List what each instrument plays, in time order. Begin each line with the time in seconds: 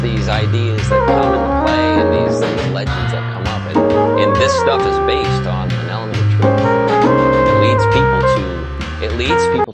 Already playing: upright bass C2
0.17 ride
0.32 upright bass G#1, ride
0.77 upright bass C2, hi-hat pedal, ride
0.91 trumpet C5
1.00 trumpet A#4
1.07 grand piano C#4 G4 C5 F5, ride
1.14 trumpet G#4
1.22 upright bass C#2, trumpet G4, ride
1.36 trumpet A#3
1.47 trumpet C#4
1.52 kick
1.61 trumpet D#4
1.67 upright bass F2, hi-hat pedal, ride
1.96 grand piano A#3 D#4 G#4 C#5
2.12 upright bass A#2, high tom
2.26 high tom
2.41 snare
2.56 upright bass C3, snare, hi-hat pedal
2.86 kick, crash
3.00 upright bass A#2
3.44 upright bass G2, hi-hat pedal, ride
3.74 grand piano A#3 D#4 G#4 C#5, ride
3.90 upright bass G#2, ride
3.95 trumpet G#4
4.05 trumpet A#4
4.14 trumpet C5
4.28 trumpet C#5
4.35 upright bass F2, hi-hat pedal, ride
4.39 trumpet C5
4.45 trumpet C#5
4.53 trumpet C5
4.58 trumpet A#4
4.73 trumpet G4
4.79 upright bass C#2, ride
5.22 upright bass C2, hi-hat pedal, ride
5.68 upright bass A#1, ride
6.12 upright bass G#1, hi-hat pedal, ride
6.42 grand piano G#3 C#4 G4 C5, ride
6.57 upright bass A#1, ride
6.64 trumpet A#4
6.87 trumpet G#4, snare
7.01 upright bass C2, grand piano A#3 C#4 D#4 G#4, hi-hat pedal, ride
7.06 trumpet C5
7.17 snare
7.32 snare
7.46 upright bass G#1, snare, ride
7.76 trumpet A#4, kick
7.90 upright bass C2, hi-hat pedal, ride
8.20 trumpet C5, ride
8.35 upright bass C#2, ride
8.79 upright bass D#2, hi-hat pedal, ride
9.10 kick, ride
9.25 upright bass F2, ride
9.29 trumpet A#4
9.58 trumpet G#4